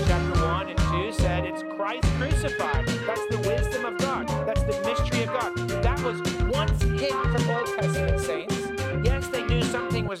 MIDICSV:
0, 0, Header, 1, 8, 480
1, 0, Start_track
1, 0, Tempo, 561798
1, 56, Time_signature, 4, 2, 24, 8
1, 8616, End_track
2, 0, Start_track
2, 0, Title_t, "Clean electric guitar"
2, 0, Program_c, 0, 27
2, 40, Note_on_c, 0, 61, 100
2, 47, Note_on_c, 0, 67, 108
2, 53, Note_on_c, 0, 73, 99
2, 212, Note_off_c, 0, 61, 0
2, 217, Note_off_c, 0, 67, 0
2, 220, Note_off_c, 0, 73, 0
2, 280, Note_on_c, 0, 61, 96
2, 291, Note_on_c, 0, 67, 98
2, 295, Note_on_c, 0, 73, 102
2, 452, Note_off_c, 0, 61, 0
2, 459, Note_off_c, 0, 67, 0
2, 461, Note_off_c, 0, 73, 0
2, 662, Note_on_c, 0, 61, 99
2, 665, Note_on_c, 0, 67, 105
2, 671, Note_on_c, 0, 72, 103
2, 823, Note_off_c, 0, 61, 0
2, 824, Note_off_c, 0, 67, 0
2, 828, Note_off_c, 0, 72, 0
2, 1013, Note_on_c, 0, 61, 111
2, 1022, Note_on_c, 0, 67, 106
2, 1024, Note_on_c, 0, 72, 100
2, 1179, Note_off_c, 0, 61, 0
2, 1184, Note_off_c, 0, 67, 0
2, 1186, Note_off_c, 0, 72, 0
2, 1730, Note_on_c, 0, 61, 119
2, 1739, Note_on_c, 0, 67, 113
2, 1743, Note_on_c, 0, 73, 102
2, 1898, Note_off_c, 0, 61, 0
2, 1903, Note_off_c, 0, 67, 0
2, 1905, Note_off_c, 0, 73, 0
2, 2213, Note_on_c, 0, 62, 70
2, 2221, Note_on_c, 0, 68, 91
2, 2221, Note_on_c, 0, 74, 92
2, 2338, Note_off_c, 0, 62, 0
2, 2342, Note_off_c, 0, 68, 0
2, 2342, Note_off_c, 0, 74, 0
2, 2581, Note_on_c, 0, 72, 92
2, 2585, Note_on_c, 0, 68, 74
2, 2591, Note_on_c, 0, 62, 75
2, 2686, Note_off_c, 0, 62, 0
2, 2692, Note_off_c, 0, 72, 0
2, 2693, Note_off_c, 0, 68, 0
2, 2928, Note_on_c, 0, 62, 81
2, 2936, Note_on_c, 0, 68, 90
2, 2938, Note_on_c, 0, 74, 94
2, 3053, Note_off_c, 0, 68, 0
2, 3055, Note_off_c, 0, 62, 0
2, 3056, Note_off_c, 0, 74, 0
2, 3171, Note_on_c, 0, 62, 63
2, 3179, Note_on_c, 0, 68, 67
2, 3182, Note_on_c, 0, 72, 71
2, 3270, Note_off_c, 0, 62, 0
2, 3274, Note_off_c, 0, 68, 0
2, 3275, Note_off_c, 0, 72, 0
2, 3656, Note_on_c, 0, 62, 82
2, 3664, Note_on_c, 0, 68, 92
2, 3669, Note_on_c, 0, 72, 101
2, 3775, Note_off_c, 0, 72, 0
2, 3779, Note_off_c, 0, 62, 0
2, 3780, Note_off_c, 0, 68, 0
2, 4140, Note_on_c, 0, 62, 77
2, 4147, Note_on_c, 0, 68, 85
2, 4152, Note_on_c, 0, 74, 75
2, 4262, Note_off_c, 0, 62, 0
2, 4265, Note_off_c, 0, 68, 0
2, 4267, Note_off_c, 0, 74, 0
2, 4509, Note_on_c, 0, 72, 82
2, 4513, Note_on_c, 0, 68, 74
2, 4519, Note_on_c, 0, 62, 64
2, 4616, Note_off_c, 0, 72, 0
2, 4618, Note_off_c, 0, 62, 0
2, 4618, Note_off_c, 0, 68, 0
2, 4859, Note_on_c, 0, 62, 80
2, 4863, Note_on_c, 0, 68, 88
2, 4872, Note_on_c, 0, 74, 90
2, 4982, Note_off_c, 0, 62, 0
2, 4983, Note_off_c, 0, 68, 0
2, 4988, Note_off_c, 0, 74, 0
2, 5106, Note_on_c, 0, 62, 66
2, 5111, Note_on_c, 0, 68, 70
2, 5116, Note_on_c, 0, 72, 72
2, 5198, Note_off_c, 0, 62, 0
2, 5201, Note_off_c, 0, 68, 0
2, 5203, Note_off_c, 0, 72, 0
2, 5586, Note_on_c, 0, 62, 95
2, 5594, Note_on_c, 0, 68, 106
2, 5595, Note_on_c, 0, 72, 102
2, 5705, Note_off_c, 0, 62, 0
2, 5709, Note_off_c, 0, 68, 0
2, 5710, Note_off_c, 0, 72, 0
2, 6068, Note_on_c, 0, 61, 93
2, 6074, Note_on_c, 0, 67, 100
2, 6080, Note_on_c, 0, 73, 96
2, 6236, Note_off_c, 0, 61, 0
2, 6239, Note_off_c, 0, 67, 0
2, 6242, Note_off_c, 0, 73, 0
2, 6431, Note_on_c, 0, 72, 86
2, 6441, Note_on_c, 0, 67, 88
2, 6443, Note_on_c, 0, 61, 71
2, 6531, Note_off_c, 0, 61, 0
2, 6536, Note_off_c, 0, 67, 0
2, 6538, Note_off_c, 0, 72, 0
2, 6780, Note_on_c, 0, 61, 78
2, 6787, Note_on_c, 0, 67, 97
2, 6793, Note_on_c, 0, 73, 95
2, 6903, Note_off_c, 0, 61, 0
2, 6907, Note_off_c, 0, 67, 0
2, 6907, Note_off_c, 0, 73, 0
2, 7021, Note_on_c, 0, 61, 65
2, 7030, Note_on_c, 0, 67, 62
2, 7033, Note_on_c, 0, 72, 60
2, 7117, Note_off_c, 0, 61, 0
2, 7121, Note_off_c, 0, 67, 0
2, 7122, Note_off_c, 0, 72, 0
2, 7502, Note_on_c, 0, 61, 101
2, 7507, Note_on_c, 0, 67, 111
2, 7514, Note_on_c, 0, 72, 123
2, 7616, Note_off_c, 0, 72, 0
2, 7621, Note_off_c, 0, 67, 0
2, 7624, Note_off_c, 0, 61, 0
2, 7975, Note_on_c, 0, 61, 90
2, 7982, Note_on_c, 0, 67, 89
2, 7988, Note_on_c, 0, 73, 103
2, 8101, Note_off_c, 0, 61, 0
2, 8105, Note_off_c, 0, 67, 0
2, 8108, Note_off_c, 0, 73, 0
2, 8344, Note_on_c, 0, 72, 70
2, 8349, Note_on_c, 0, 67, 63
2, 8353, Note_on_c, 0, 61, 73
2, 8451, Note_off_c, 0, 61, 0
2, 8456, Note_off_c, 0, 67, 0
2, 8456, Note_off_c, 0, 72, 0
2, 8616, End_track
3, 0, Start_track
3, 0, Title_t, "Tonewheel organ"
3, 0, Program_c, 1, 16
3, 80, Note_on_c, 1, 65, 91
3, 443, Note_on_c, 1, 63, 85
3, 445, Note_off_c, 1, 65, 0
3, 1710, Note_off_c, 1, 63, 0
3, 1977, Note_on_c, 1, 68, 98
3, 2342, Note_on_c, 1, 70, 114
3, 2354, Note_off_c, 1, 68, 0
3, 2700, Note_on_c, 1, 68, 100
3, 2705, Note_off_c, 1, 70, 0
3, 3306, Note_on_c, 1, 65, 93
3, 3322, Note_off_c, 1, 68, 0
3, 3609, Note_off_c, 1, 65, 0
3, 3612, Note_on_c, 1, 62, 66
3, 3661, Note_off_c, 1, 62, 0
3, 3667, Note_on_c, 1, 61, 95
3, 4271, Note_on_c, 1, 62, 93
3, 4286, Note_off_c, 1, 61, 0
3, 4381, Note_off_c, 1, 62, 0
3, 4391, Note_on_c, 1, 62, 82
3, 4630, Note_off_c, 1, 62, 0
3, 4632, Note_on_c, 1, 65, 92
3, 5550, Note_off_c, 1, 65, 0
3, 5816, Note_on_c, 1, 67, 99
3, 6182, Note_on_c, 1, 70, 127
3, 6194, Note_off_c, 1, 67, 0
3, 6511, Note_off_c, 1, 70, 0
3, 6525, Note_on_c, 1, 67, 127
3, 7125, Note_on_c, 1, 65, 76
3, 7157, Note_off_c, 1, 67, 0
3, 7180, Note_off_c, 1, 65, 0
3, 7240, Note_on_c, 1, 67, 97
3, 7615, Note_on_c, 1, 65, 76
3, 7628, Note_off_c, 1, 67, 0
3, 8616, Note_off_c, 1, 65, 0
3, 8616, End_track
4, 0, Start_track
4, 0, Title_t, "String section"
4, 0, Program_c, 2, 48
4, 0, Note_on_c, 2, 53, 90
4, 0, Note_on_c, 2, 55, 86
4, 0, Note_on_c, 2, 60, 103
4, 0, Note_on_c, 2, 61, 103
4, 1937, Note_off_c, 2, 60, 0
4, 1938, Note_off_c, 2, 61, 0
4, 1939, Note_off_c, 2, 55, 0
4, 1941, Note_off_c, 2, 53, 0
4, 8616, End_track
5, 0, Start_track
5, 0, Title_t, "Fingered electric bass"
5, 0, Program_c, 3, 33
5, 58, Note_on_c, 3, 39, 105
5, 223, Note_off_c, 3, 39, 0
5, 298, Note_on_c, 3, 39, 99
5, 462, Note_off_c, 3, 39, 0
5, 666, Note_on_c, 3, 39, 97
5, 825, Note_off_c, 3, 39, 0
5, 1019, Note_on_c, 3, 39, 94
5, 1182, Note_off_c, 3, 39, 0
5, 1735, Note_on_c, 3, 39, 99
5, 1900, Note_off_c, 3, 39, 0
5, 1976, Note_on_c, 3, 34, 113
5, 2084, Note_off_c, 3, 34, 0
5, 2340, Note_on_c, 3, 46, 87
5, 2437, Note_off_c, 3, 46, 0
5, 2461, Note_on_c, 3, 46, 96
5, 2567, Note_off_c, 3, 46, 0
5, 2822, Note_on_c, 3, 46, 91
5, 2918, Note_off_c, 3, 46, 0
5, 2937, Note_on_c, 3, 34, 90
5, 3141, Note_off_c, 3, 34, 0
5, 3663, Note_on_c, 3, 38, 86
5, 3768, Note_off_c, 3, 38, 0
5, 3895, Note_on_c, 3, 34, 114
5, 4003, Note_off_c, 3, 34, 0
5, 4265, Note_on_c, 3, 46, 92
5, 4360, Note_off_c, 3, 46, 0
5, 4381, Note_on_c, 3, 46, 104
5, 4487, Note_off_c, 3, 46, 0
5, 4751, Note_on_c, 3, 46, 99
5, 4863, Note_on_c, 3, 34, 97
5, 4876, Note_off_c, 3, 46, 0
5, 5065, Note_off_c, 3, 34, 0
5, 5588, Note_on_c, 3, 38, 98
5, 5692, Note_off_c, 3, 38, 0
5, 5710, Note_on_c, 3, 38, 96
5, 5804, Note_off_c, 3, 38, 0
5, 5826, Note_on_c, 3, 39, 105
5, 5930, Note_off_c, 3, 39, 0
5, 6189, Note_on_c, 3, 51, 97
5, 6283, Note_off_c, 3, 51, 0
5, 6306, Note_on_c, 3, 51, 105
5, 6411, Note_off_c, 3, 51, 0
5, 6672, Note_on_c, 3, 51, 98
5, 6765, Note_off_c, 3, 51, 0
5, 6789, Note_on_c, 3, 39, 85
5, 6989, Note_off_c, 3, 39, 0
5, 7505, Note_on_c, 3, 43, 83
5, 7611, Note_off_c, 3, 43, 0
5, 7633, Note_on_c, 3, 38, 85
5, 7741, Note_off_c, 3, 38, 0
5, 7741, Note_on_c, 3, 39, 115
5, 7849, Note_off_c, 3, 39, 0
5, 8111, Note_on_c, 3, 51, 90
5, 8205, Note_off_c, 3, 51, 0
5, 8459, Note_on_c, 3, 34, 93
5, 8616, Note_off_c, 3, 34, 0
5, 8616, End_track
6, 0, Start_track
6, 0, Title_t, "Muted clean electric guitar strokes"
6, 2458, Note_on_c, 9, 29, 35
6, 2543, Note_off_c, 9, 29, 0
6, 2696, Note_on_c, 9, 29, 36
6, 2782, Note_off_c, 9, 29, 0
6, 2823, Note_on_c, 9, 29, 49
6, 2909, Note_off_c, 9, 29, 0
6, 3059, Note_on_c, 9, 29, 52
6, 3145, Note_off_c, 9, 29, 0
6, 3306, Note_on_c, 9, 29, 45
6, 3392, Note_off_c, 9, 29, 0
6, 3540, Note_on_c, 9, 29, 44
6, 3625, Note_off_c, 9, 29, 0
6, 3785, Note_on_c, 9, 29, 44
6, 3871, Note_off_c, 9, 29, 0
6, 4385, Note_on_c, 9, 29, 52
6, 4471, Note_off_c, 9, 29, 0
6, 4628, Note_on_c, 9, 29, 45
6, 4713, Note_off_c, 9, 29, 0
6, 4755, Note_on_c, 9, 29, 37
6, 4840, Note_off_c, 9, 29, 0
6, 4993, Note_on_c, 9, 29, 45
6, 5078, Note_off_c, 9, 29, 0
6, 5231, Note_on_c, 9, 29, 47
6, 5317, Note_off_c, 9, 29, 0
6, 5469, Note_on_c, 9, 29, 40
6, 5554, Note_off_c, 9, 29, 0
6, 5728, Note_on_c, 9, 29, 42
6, 5813, Note_off_c, 9, 29, 0
6, 6310, Note_on_c, 9, 29, 49
6, 6395, Note_off_c, 9, 29, 0
6, 6542, Note_on_c, 9, 29, 38
6, 6627, Note_off_c, 9, 29, 0
6, 6671, Note_on_c, 9, 29, 52
6, 6756, Note_off_c, 9, 29, 0
6, 6911, Note_on_c, 9, 29, 46
6, 6996, Note_off_c, 9, 29, 0
6, 7149, Note_on_c, 9, 29, 48
6, 7234, Note_off_c, 9, 29, 0
6, 7392, Note_on_c, 9, 29, 37
6, 7477, Note_off_c, 9, 29, 0
6, 7626, Note_on_c, 9, 29, 51
6, 7712, Note_off_c, 9, 29, 0
6, 8222, Note_on_c, 9, 29, 45
6, 8307, Note_off_c, 9, 29, 0
6, 8462, Note_on_c, 9, 29, 38
6, 8547, Note_off_c, 9, 29, 0
6, 8616, End_track
7, 0, Start_track
7, 0, Title_t, "Muted fingered electric bass strokes"
7, 2217, Note_on_c, 9, 29, 47
7, 2302, Note_off_c, 9, 29, 0
7, 2699, Note_on_c, 9, 29, 45
7, 2784, Note_off_c, 9, 29, 0
7, 3549, Note_on_c, 9, 29, 40
7, 3635, Note_off_c, 9, 29, 0
7, 4142, Note_on_c, 9, 29, 43
7, 4227, Note_off_c, 9, 29, 0
7, 4628, Note_on_c, 9, 29, 50
7, 4713, Note_off_c, 9, 29, 0
7, 6070, Note_on_c, 9, 29, 46
7, 6155, Note_off_c, 9, 29, 0
7, 6549, Note_on_c, 9, 29, 49
7, 6635, Note_off_c, 9, 29, 0
7, 7982, Note_on_c, 9, 29, 48
7, 8068, Note_off_c, 9, 29, 0
7, 8348, Note_on_c, 9, 29, 40
7, 8434, Note_off_c, 9, 29, 0
7, 8616, End_track
8, 0, Start_track
8, 0, Title_t, "Drums"
8, 57, Note_on_c, 9, 36, 122
8, 58, Note_on_c, 9, 49, 81
8, 60, Note_on_c, 9, 38, 116
8, 143, Note_off_c, 9, 36, 0
8, 143, Note_off_c, 9, 49, 0
8, 146, Note_off_c, 9, 38, 0
8, 296, Note_on_c, 9, 36, 101
8, 299, Note_on_c, 9, 38, 101
8, 382, Note_off_c, 9, 36, 0
8, 385, Note_off_c, 9, 38, 0
8, 663, Note_on_c, 9, 36, 104
8, 667, Note_on_c, 9, 38, 99
8, 748, Note_off_c, 9, 36, 0
8, 753, Note_off_c, 9, 38, 0
8, 1015, Note_on_c, 9, 36, 100
8, 1018, Note_on_c, 9, 38, 90
8, 1100, Note_off_c, 9, 36, 0
8, 1104, Note_off_c, 9, 38, 0
8, 1734, Note_on_c, 9, 36, 105
8, 1736, Note_on_c, 9, 49, 77
8, 1738, Note_on_c, 9, 38, 96
8, 1820, Note_off_c, 9, 36, 0
8, 1821, Note_off_c, 9, 49, 0
8, 1824, Note_off_c, 9, 38, 0
8, 1974, Note_on_c, 9, 36, 108
8, 1976, Note_on_c, 9, 42, 82
8, 1982, Note_on_c, 9, 62, 53
8, 2060, Note_off_c, 9, 36, 0
8, 2061, Note_off_c, 9, 42, 0
8, 2067, Note_off_c, 9, 62, 0
8, 2106, Note_on_c, 9, 38, 35
8, 2192, Note_off_c, 9, 38, 0
8, 2211, Note_on_c, 9, 62, 46
8, 2214, Note_on_c, 9, 42, 71
8, 2296, Note_off_c, 9, 62, 0
8, 2300, Note_off_c, 9, 42, 0
8, 2339, Note_on_c, 9, 36, 72
8, 2425, Note_off_c, 9, 36, 0
8, 2452, Note_on_c, 9, 63, 84
8, 2453, Note_on_c, 9, 42, 85
8, 2456, Note_on_c, 9, 38, 122
8, 2537, Note_off_c, 9, 63, 0
8, 2539, Note_off_c, 9, 42, 0
8, 2541, Note_off_c, 9, 38, 0
8, 2698, Note_on_c, 9, 42, 61
8, 2783, Note_off_c, 9, 42, 0
8, 2825, Note_on_c, 9, 38, 40
8, 2910, Note_off_c, 9, 38, 0
8, 2933, Note_on_c, 9, 42, 85
8, 2937, Note_on_c, 9, 62, 60
8, 3018, Note_off_c, 9, 42, 0
8, 3023, Note_off_c, 9, 62, 0
8, 3059, Note_on_c, 9, 36, 89
8, 3144, Note_off_c, 9, 36, 0
8, 3174, Note_on_c, 9, 42, 66
8, 3175, Note_on_c, 9, 38, 38
8, 3260, Note_off_c, 9, 38, 0
8, 3260, Note_off_c, 9, 42, 0
8, 3409, Note_on_c, 9, 42, 79
8, 3413, Note_on_c, 9, 38, 112
8, 3418, Note_on_c, 9, 63, 72
8, 3495, Note_off_c, 9, 42, 0
8, 3499, Note_off_c, 9, 38, 0
8, 3503, Note_off_c, 9, 63, 0
8, 3546, Note_on_c, 9, 63, 86
8, 3631, Note_off_c, 9, 63, 0
8, 3655, Note_on_c, 9, 42, 74
8, 3657, Note_on_c, 9, 38, 36
8, 3740, Note_off_c, 9, 42, 0
8, 3743, Note_off_c, 9, 38, 0
8, 3895, Note_on_c, 9, 36, 108
8, 3896, Note_on_c, 9, 42, 83
8, 3902, Note_on_c, 9, 62, 58
8, 3980, Note_off_c, 9, 36, 0
8, 3981, Note_off_c, 9, 42, 0
8, 3987, Note_off_c, 9, 62, 0
8, 4026, Note_on_c, 9, 42, 54
8, 4027, Note_on_c, 9, 38, 37
8, 4111, Note_off_c, 9, 42, 0
8, 4112, Note_off_c, 9, 38, 0
8, 4133, Note_on_c, 9, 42, 71
8, 4136, Note_on_c, 9, 62, 44
8, 4219, Note_off_c, 9, 42, 0
8, 4221, Note_off_c, 9, 62, 0
8, 4261, Note_on_c, 9, 36, 72
8, 4264, Note_on_c, 9, 42, 53
8, 4346, Note_off_c, 9, 36, 0
8, 4350, Note_off_c, 9, 42, 0
8, 4374, Note_on_c, 9, 42, 88
8, 4376, Note_on_c, 9, 38, 127
8, 4376, Note_on_c, 9, 63, 79
8, 4459, Note_off_c, 9, 42, 0
8, 4462, Note_off_c, 9, 38, 0
8, 4462, Note_off_c, 9, 63, 0
8, 4617, Note_on_c, 9, 42, 66
8, 4703, Note_off_c, 9, 42, 0
8, 4748, Note_on_c, 9, 38, 40
8, 4833, Note_off_c, 9, 38, 0
8, 4857, Note_on_c, 9, 42, 79
8, 4857, Note_on_c, 9, 62, 53
8, 4942, Note_off_c, 9, 62, 0
8, 4943, Note_off_c, 9, 42, 0
8, 4983, Note_on_c, 9, 36, 101
8, 5069, Note_off_c, 9, 36, 0
8, 5099, Note_on_c, 9, 38, 39
8, 5099, Note_on_c, 9, 42, 69
8, 5101, Note_on_c, 9, 62, 37
8, 5101, Note_on_c, 9, 64, 79
8, 5184, Note_off_c, 9, 38, 0
8, 5184, Note_off_c, 9, 42, 0
8, 5187, Note_off_c, 9, 62, 0
8, 5187, Note_off_c, 9, 64, 0
8, 5338, Note_on_c, 9, 42, 95
8, 5341, Note_on_c, 9, 63, 74
8, 5343, Note_on_c, 9, 38, 106
8, 5424, Note_off_c, 9, 42, 0
8, 5426, Note_off_c, 9, 63, 0
8, 5428, Note_off_c, 9, 38, 0
8, 5464, Note_on_c, 9, 63, 78
8, 5468, Note_on_c, 9, 36, 84
8, 5550, Note_off_c, 9, 63, 0
8, 5553, Note_off_c, 9, 36, 0
8, 5581, Note_on_c, 9, 42, 75
8, 5583, Note_on_c, 9, 38, 38
8, 5666, Note_off_c, 9, 42, 0
8, 5668, Note_off_c, 9, 38, 0
8, 5708, Note_on_c, 9, 36, 91
8, 5793, Note_off_c, 9, 36, 0
8, 5820, Note_on_c, 9, 42, 80
8, 5821, Note_on_c, 9, 36, 115
8, 5827, Note_on_c, 9, 62, 54
8, 5905, Note_off_c, 9, 42, 0
8, 5906, Note_off_c, 9, 36, 0
8, 5913, Note_off_c, 9, 62, 0
8, 5951, Note_on_c, 9, 38, 34
8, 6037, Note_off_c, 9, 38, 0
8, 6059, Note_on_c, 9, 42, 73
8, 6066, Note_on_c, 9, 62, 46
8, 6145, Note_off_c, 9, 42, 0
8, 6151, Note_off_c, 9, 62, 0
8, 6188, Note_on_c, 9, 36, 71
8, 6273, Note_off_c, 9, 36, 0
8, 6303, Note_on_c, 9, 42, 86
8, 6305, Note_on_c, 9, 38, 118
8, 6306, Note_on_c, 9, 63, 78
8, 6388, Note_off_c, 9, 42, 0
8, 6390, Note_off_c, 9, 38, 0
8, 6391, Note_off_c, 9, 63, 0
8, 6544, Note_on_c, 9, 42, 68
8, 6630, Note_off_c, 9, 42, 0
8, 6674, Note_on_c, 9, 38, 36
8, 6759, Note_off_c, 9, 38, 0
8, 6781, Note_on_c, 9, 42, 85
8, 6789, Note_on_c, 9, 62, 54
8, 6866, Note_off_c, 9, 42, 0
8, 6875, Note_off_c, 9, 62, 0
8, 6907, Note_on_c, 9, 36, 97
8, 6993, Note_off_c, 9, 36, 0
8, 7023, Note_on_c, 9, 38, 39
8, 7023, Note_on_c, 9, 42, 70
8, 7029, Note_on_c, 9, 62, 37
8, 7108, Note_off_c, 9, 42, 0
8, 7109, Note_off_c, 9, 38, 0
8, 7114, Note_off_c, 9, 62, 0
8, 7258, Note_on_c, 9, 42, 87
8, 7262, Note_on_c, 9, 38, 102
8, 7269, Note_on_c, 9, 63, 71
8, 7343, Note_off_c, 9, 42, 0
8, 7347, Note_off_c, 9, 38, 0
8, 7355, Note_off_c, 9, 63, 0
8, 7391, Note_on_c, 9, 63, 79
8, 7477, Note_off_c, 9, 63, 0
8, 7499, Note_on_c, 9, 42, 75
8, 7501, Note_on_c, 9, 38, 34
8, 7584, Note_off_c, 9, 42, 0
8, 7586, Note_off_c, 9, 38, 0
8, 7737, Note_on_c, 9, 42, 76
8, 7739, Note_on_c, 9, 36, 113
8, 7754, Note_on_c, 9, 62, 54
8, 7823, Note_off_c, 9, 42, 0
8, 7825, Note_off_c, 9, 36, 0
8, 7840, Note_off_c, 9, 62, 0
8, 7868, Note_on_c, 9, 38, 37
8, 7954, Note_off_c, 9, 38, 0
8, 7976, Note_on_c, 9, 42, 63
8, 7986, Note_on_c, 9, 62, 45
8, 8062, Note_off_c, 9, 42, 0
8, 8072, Note_off_c, 9, 62, 0
8, 8106, Note_on_c, 9, 36, 68
8, 8191, Note_off_c, 9, 36, 0
8, 8214, Note_on_c, 9, 42, 80
8, 8217, Note_on_c, 9, 38, 114
8, 8227, Note_on_c, 9, 63, 81
8, 8300, Note_off_c, 9, 42, 0
8, 8302, Note_off_c, 9, 38, 0
8, 8312, Note_off_c, 9, 63, 0
8, 8461, Note_on_c, 9, 42, 56
8, 8464, Note_on_c, 9, 64, 86
8, 8546, Note_off_c, 9, 42, 0
8, 8549, Note_off_c, 9, 64, 0
8, 8616, End_track
0, 0, End_of_file